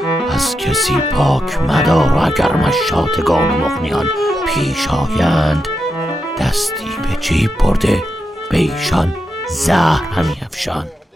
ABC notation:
X:1
M:6/8
L:1/16
Q:3/8=70
K:Edor
V:1 name="Viola"
E, B, C B, G A F D B, G, F, E, | [K:A] D, B, C B, A B D, B A G A G | E, B, C B, G A G F E D C B, | A, C D C A B E, D E D G A |
A, C D C A B A, B A G A G | [K:D] D, F G F A B C, E F E A B |]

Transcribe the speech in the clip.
از کسی پاک مدار و اگر مشاتگان و مغنیان پیش آیند دستی به جیب برده به ایشان زهر همی افشان.